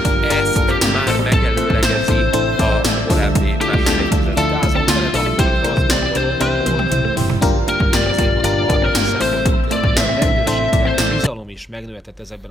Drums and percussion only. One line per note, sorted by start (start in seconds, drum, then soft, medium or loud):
0.05 kick medium
0.05 closed hi-hat medium
0.30 closed hi-hat medium
0.56 kick medium
0.56 closed hi-hat medium
0.81 snare loud
0.81 closed hi-hat loud
0.81 tambourine medium
1.07 open hi-hat medium
1.32 kick loud
1.32 closed hi-hat medium
1.57 closed hi-hat medium
1.70 kick medium
1.83 snare loud
1.83 closed hi-hat medium
1.83 tambourine medium
2.08 kick medium
2.08 closed hi-hat medium
2.33 closed hi-hat medium
2.59 kick medium
2.59 closed hi-hat medium
2.84 snare medium
2.84 closed hi-hat loud
2.84 tambourine medium
3.10 kick loud
3.10 open hi-hat medium
3.35 kick loud
3.35 closed hi-hat medium
3.61 closed hi-hat medium
3.74 kick medium
3.86 snare loud
3.86 closed hi-hat loud
3.86 tambourine medium
4.12 kick loud
4.12 closed hi-hat medium
4.37 closed hi-hat medium
4.63 kick medium
4.63 closed hi-hat medium
4.88 snare loud
4.88 closed hi-hat loud
4.88 tambourine medium
5.14 open hi-hat medium
5.39 kick loud
5.39 closed hi-hat medium
5.64 closed hi-hat medium
5.77 kick medium
5.90 snare loud
5.90 closed hi-hat medium
5.90 tambourine medium
6.15 closed hi-hat medium
6.41 closed hi-hat medium
6.41 high tom medium
6.66 closed hi-hat medium
6.66 mid tom medium
6.79 mid tom medium
6.92 closed hi-hat loud
6.92 mid tom medium
7.17 floor tom loud
7.17 open hi-hat medium
7.29 floor tom medium
7.42 kick loud
7.42 closed hi-hat medium
7.68 closed hi-hat medium
7.80 kick loud
7.93 snare loud
7.93 closed hi-hat loud
7.93 tambourine medium
8.18 kick medium
8.18 closed hi-hat medium
8.44 closed hi-hat medium
8.69 kick medium
8.69 closed hi-hat medium
8.95 snare loud
8.95 closed hi-hat medium
8.95 tambourine medium
9.21 open hi-hat medium
9.46 kick loud
9.46 closed hi-hat medium
9.71 closed hi-hat medium
9.84 kick medium
9.97 snare loud
9.97 closed hi-hat medium
9.97 tambourine medium
10.22 kick loud
10.22 closed hi-hat medium
10.47 closed hi-hat medium
10.73 kick medium
10.73 closed hi-hat medium
10.98 snare loud
10.98 closed hi-hat loud
10.98 tambourine medium
11.24 kick loud